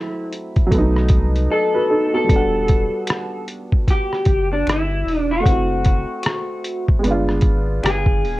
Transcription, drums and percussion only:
0.32 closed hi-hat
0.56 kick, closed hi-hat
0.71 kick, closed hi-hat
0.96 cross-stick
1.09 kick, closed hi-hat
1.36 closed hi-hat
2.29 kick, closed hi-hat
2.68 kick, closed hi-hat
3.07 finger snap, cross-stick, closed hi-hat
3.48 closed hi-hat
3.72 kick
3.88 kick, closed hi-hat
4.13 cross-stick
4.25 kick, closed hi-hat
4.67 finger snap, cross-stick, closed hi-hat
5.08 open hi-hat
5.46 kick, closed hi-hat
5.85 kick, closed hi-hat
6.23 finger snap, cross-stick, closed hi-hat
6.64 closed hi-hat
6.88 kick
7.04 closed hi-hat
7.29 cross-stick
7.41 kick, closed hi-hat
7.83 finger snap, cross-stick, closed hi-hat
8.06 kick
8.25 open hi-hat

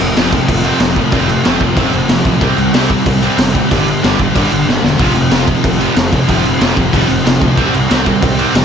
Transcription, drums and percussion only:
0.01 crash
0.17 snare, crash
0.33 kick, crash
0.48 kick, crash
0.64 crash
0.80 snare, crash
0.96 kick, crash
1.12 kick, crash
1.29 crash
1.45 snare, crash
1.61 kick, crash
1.77 kick, crash
1.93 crash
2.09 snare, crash
2.25 kick, crash
2.41 kick, crash
2.58 crash
2.74 snare, crash
2.90 kick, crash
3.06 kick, crash
3.23 crash
3.38 snare, crash
3.55 kick, crash
3.71 kick, crash
3.88 crash
4.04 snare, crash
4.19 kick, crash
4.36 kick, crash
4.52 crash
4.69 snare
4.84 snare
4.99 kick, crash
5.15 crash
5.31 snare, crash
5.48 kick, crash
5.64 kick, crash
5.81 crash
5.96 snare, crash
6.13 kick, crash
6.29 kick, crash
6.45 crash
6.61 snare, crash
6.77 kick, crash
6.93 kick, crash
7.10 crash
7.26 snare, crash
7.42 kick, crash
7.58 kick, crash
7.74 crash
7.91 snare, crash
8.06 kick, crash
8.23 kick, crash
8.39 crash
8.55 snare, crash

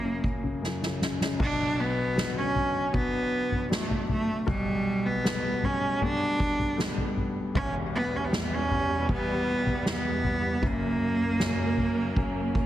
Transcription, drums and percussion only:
0.24 kick
0.44 floor tom
0.64 snare
0.83 snare
1.02 snare
1.21 snare
1.40 kick, floor tom, crash
2.18 snare
2.56 floor tom
2.94 kick, floor tom
3.52 floor tom
3.72 snare
3.91 floor tom
4.09 floor tom
4.47 kick, floor tom
5.25 snare
5.63 floor tom
6.01 floor tom
6.40 kick
6.59 floor tom
6.79 snare
6.97 floor tom
7.17 floor tom
7.55 kick, floor tom
8.33 snare
8.71 floor tom
9.09 kick, floor tom
9.66 floor tom
9.86 snare
10.24 floor tom
10.62 kick, floor tom
11.40 snare
11.78 floor tom
12.16 kick, floor tom
12.55 kick

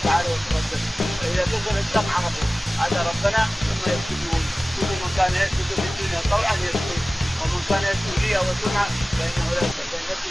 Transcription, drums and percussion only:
0.03 snare, open hi-hat
0.28 open hi-hat
0.51 kick, open hi-hat
0.75 open hi-hat
0.98 snare, open hi-hat
1.23 open hi-hat
1.35 kick
1.46 kick, open hi-hat
1.70 kick, open hi-hat
1.94 snare, open hi-hat
2.18 open hi-hat
2.42 kick, open hi-hat
2.66 open hi-hat
2.90 snare, open hi-hat
3.13 open hi-hat
3.26 kick
3.38 kick, open hi-hat
3.61 kick, open hi-hat
3.85 snare, open hi-hat
4.09 open hi-hat
4.32 kick, open hi-hat
4.57 open hi-hat
4.80 snare, open hi-hat
5.05 open hi-hat
5.17 kick
5.29 kick, open hi-hat
5.53 kick, open hi-hat
5.76 snare, open hi-hat
6.01 open hi-hat
6.25 kick, open hi-hat
6.49 open hi-hat
6.73 snare, open hi-hat
6.97 kick, open hi-hat
7.09 kick
7.21 kick, open hi-hat
7.45 kick, open hi-hat
7.69 snare, open hi-hat
7.93 open hi-hat
8.07 snare
8.17 kick, open hi-hat
8.41 open hi-hat
8.65 snare, open hi-hat
8.88 open hi-hat
9.01 kick
9.13 kick, open hi-hat
9.36 kick, open hi-hat
9.60 snare, open hi-hat

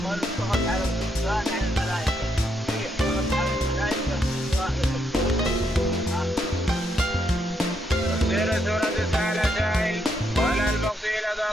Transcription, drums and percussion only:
0.23 snare, closed hi-hat
0.53 kick, snare, open hi-hat
0.84 closed hi-hat
1.00 snare
1.15 closed hi-hat
1.46 snare, closed hi-hat
1.76 kick, open hi-hat
2.07 kick, closed hi-hat
2.38 kick, closed hi-hat
2.69 snare, closed hi-hat
2.99 kick, snare, open hi-hat
3.30 closed hi-hat
3.46 snare
3.61 closed hi-hat
3.91 snare, closed hi-hat
4.22 kick, open hi-hat
4.53 kick, closed hi-hat
4.83 kick, closed hi-hat
5.15 snare, closed hi-hat
5.30 kick
5.45 open hi-hat
5.76 kick, closed hi-hat
5.92 snare
6.07 closed hi-hat
6.37 snare, closed hi-hat
6.68 kick, open hi-hat
6.98 kick, closed hi-hat
7.29 kick, closed hi-hat
7.60 snare, closed hi-hat
7.90 kick, snare, open hi-hat
8.21 kick, closed hi-hat
8.37 snare
8.52 closed hi-hat
8.82 snare, closed hi-hat
9.13 kick, open hi-hat
9.44 kick, closed hi-hat
9.75 kick, closed hi-hat
10.06 snare, closed hi-hat
10.36 kick, snare, open hi-hat
10.67 closed hi-hat
10.82 snare

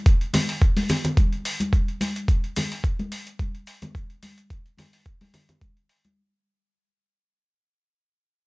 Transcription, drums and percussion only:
0.06 kick, closed hi-hat, cabasa
0.21 closed hi-hat
0.34 open hi-hat, high conga, low conga, cabasa
0.49 open hi-hat, cabasa
0.62 kick, closed hi-hat, cabasa
0.77 open hi-hat, high conga
0.89 open hi-hat, low conga, cabasa
1.04 closed hi-hat, low conga, cabasa
1.17 kick, closed hi-hat, high conga, cabasa
1.32 closed hi-hat
1.45 open hi-hat, cabasa
1.60 closed hi-hat, high conga, cabasa
1.73 kick, closed hi-hat, cabasa
1.88 closed hi-hat
2.01 open hi-hat, high conga, cabasa
2.16 closed hi-hat, cabasa
2.28 kick, closed hi-hat, cabasa
2.44 closed hi-hat
2.56 open hi-hat, high conga, low conga, cabasa
2.72 open hi-hat, cabasa
2.84 kick, closed hi-hat, cabasa
2.99 closed hi-hat, high conga
3.12 open hi-hat, cabasa
3.27 closed hi-hat, cabasa
3.39 kick, closed hi-hat, high conga, cabasa
3.55 closed hi-hat
3.67 open hi-hat, cabasa
3.82 closed hi-hat, high conga, low conga, cabasa
3.95 kick, closed hi-hat, cabasa
4.10 closed hi-hat
4.23 open hi-hat, high conga, cabasa
4.38 closed hi-hat, cabasa
4.50 kick, closed hi-hat, cabasa
4.66 closed hi-hat
4.78 open hi-hat, high conga, low conga, cabasa
4.93 open hi-hat, cabasa
5.05 kick, closed hi-hat, cabasa
5.21 open hi-hat, high conga
5.34 open hi-hat, low conga, cabasa
5.49 closed hi-hat, low conga, cabasa
5.61 kick, closed hi-hat, high conga, cabasa
5.77 closed hi-hat
5.89 open hi-hat, cabasa
6.05 closed hi-hat, high conga, cabasa

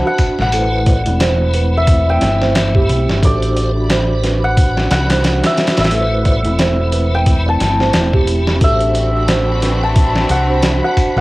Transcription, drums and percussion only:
0.18 kick, open hi-hat
0.39 snare
0.52 open hi-hat
0.86 kick, open hi-hat
1.06 closed hi-hat
1.20 snare, open hi-hat
1.54 open hi-hat
1.87 kick, open hi-hat
2.21 snare, open hi-hat
2.42 snare
2.55 snare, open hi-hat
2.75 kick
2.89 open hi-hat
3.09 snare
3.23 kick, open hi-hat
3.42 closed hi-hat
3.57 open hi-hat
3.90 snare, open hi-hat
4.24 snare, open hi-hat
4.57 kick, open hi-hat
4.77 snare
4.91 snare, open hi-hat
5.10 snare, open hi-hat
5.24 snare, open hi-hat
5.44 snare, open hi-hat
5.57 snare, open hi-hat
5.67 snare, open hi-hat
5.77 snare, open hi-hat
5.84 snare, open hi-hat
5.91 open hi-hat
6.25 kick, open hi-hat
6.44 closed hi-hat
6.59 snare, open hi-hat
6.92 open hi-hat
7.26 kick, open hi-hat
7.60 snare, open hi-hat
7.80 snare
7.93 snare, open hi-hat
8.13 kick
8.27 open hi-hat
8.47 snare
8.61 kick, open hi-hat
8.81 closed hi-hat
8.95 open hi-hat
9.28 snare, open hi-hat
9.62 snare, open hi-hat
9.96 kick, open hi-hat
10.16 snare
10.29 open hi-hat
10.63 snare, open hi-hat
10.97 kick, open hi-hat
11.17 snare

